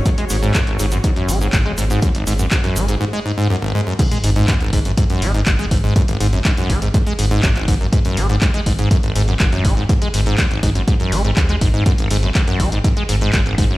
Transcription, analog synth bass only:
0.30 G#1
0.79 G#1
1.29 G#1
1.53 G#1
1.78 G#1
2.27 G#1
2.76 G#1
4.24 G#1
4.73 G#1
5.22 G#1
5.47 G#1
5.71 G#1
6.20 G#1
6.70 G#1
7.19 G#1
7.43 G#1
7.68 G#1
8.17 G#1
8.66 G#1
9.16 G#1
9.40 G#1
9.65 G#1
10.14 G#1
10.63 G#1
11.12 G#1
11.37 D#2
11.61 G#1
12.11 G#1
12.60 G#1
13.09 G#1
13.34 G#1
13.58 G#1

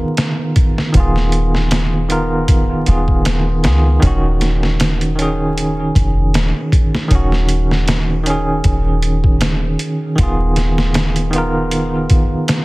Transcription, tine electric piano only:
Already playing: D#3 B3 F4 A#4
0.92 D#3 B3
0.97 F4 G#4
2.09 D#3 B3 F4 A#4
2.86 D#3 B3 F4 G#4
3.63 D#3 B3 F4
3.67 G#4
4.00 D#3 C#4
4.07 F#4
5.15 D#3 C#4
5.22 G#4
7.08 D#3 C#4
7.15 F#4
8.23 D#3 C#4
8.30 G#4
10.16 D#3 B3
10.21 F4 G#4
11.31 D#3 B3
11.36 F4 A#4

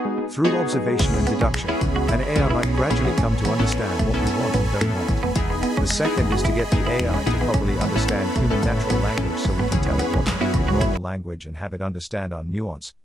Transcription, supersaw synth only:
0.99 G#4 C#5 G#5 B5
3.18 A4 B5
5.36 G#4 D#5
7.54 A4 B4 C#5
9.72 G#4

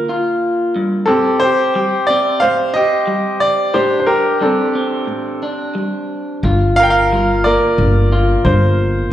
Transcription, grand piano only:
1.06 C4 A4
1.40 C5
2.07 D5
2.40 C5 F5
2.74 D#5
3.40 D5
3.74 G4 C5
4.00 C5
4.07 A#4
4.42 C4 A4
6.76 F5
6.83 G5
6.90 F5
7.44 A#4 D5
8.45 C5

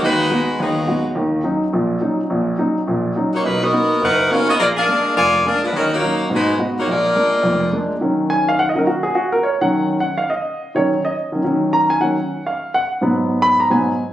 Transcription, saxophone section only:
0.04 G#3 D#4 F#4 B4
0.62 F#3 B3 D#4 G#4
3.34 A#3 D#4 F#4 C#5
3.45 F#3 A#3 D#4 B4
3.63 B3 F#4 A#4 D#5
4.04 D#4 A#4 B4 F#5
4.31 C#4 F#4 A#4 F5
4.49 B3 F#4 A#4 D#5
4.60 A#3 F4 G#4 D5
4.77 D4 G#4 A#4 F5
5.17 F4 A#4 D5 G#5
5.47 D4 G#4 A#4 F5
5.64 G#3 D4 F4 B4
5.76 F#3 C#4 D#4 A#4
5.94 A#3 D#4 F#4 C#5
6.35 G#3 D#4 F#4 B4
6.79 A#3 D#4 F#4 C#5
6.90 A#3 F4 G#4 D5

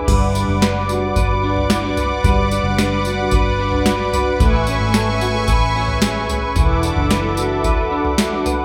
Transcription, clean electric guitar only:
Already playing: D4 G#4
0.07 G3 B4
0.35 D4
0.61 B4
0.89 F#4
1.16 B4
1.43 D4
1.70 E4
1.85 F#4
1.98 B4
2.25 G3 B4
2.52 D4
2.79 B4
3.06 F#4
3.33 B4
3.60 D4
3.86 F#4
4.13 B4
4.41 A3 B4
4.68 C#4
4.94 A4
5.08 B4
5.21 F#4
5.35 G#4
5.48 B4
5.76 C#4
6.02 G#4
6.29 B4
6.56 E3 B4
6.84 D4
7.11 B4
7.38 F#4
7.65 B4
7.91 D4
8.19 F#4
8.46 B4

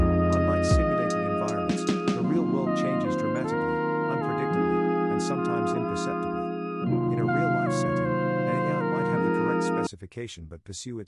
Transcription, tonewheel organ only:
Already playing: G#4 F5 D#6
2.24 D#3 F#3 F5 C6
4.55 G#4 D#6
6.86 D#3 F#3 C6
9.17 G#4 F5 D#6

